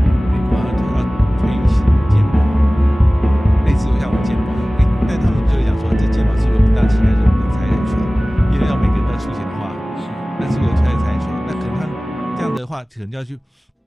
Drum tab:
HH |o-o-o-o-o-o-o-o-|o-o-o-o-o-o-o-o-|o-o-o-o-o-o-o-o-|o-o-o-o-o-o-o-o-|
SD |----o-------o---|----o-------o---|----o-------o---|----o-------o---|
T1 |----------------|----------------|----------------|----------------|
T2 |----------------|----------------|----------------|----------------|
FT |----------------|----------------|----------------|----------------|
BD |o---------o---o-|o---------o---o-|o---------o---o-|----------o---o-|

HH |o-o-o-o-o-o-o-o-|----------------|----------------|
SD |----o-------o---|------------o---|----------------|
T1 |----------------|-------------o--|----------------|
T2 |----------------|--------------o-|----------------|
FT |----------------|---------------o|----------------|
BD |o---------o---o-|----------------|----------------|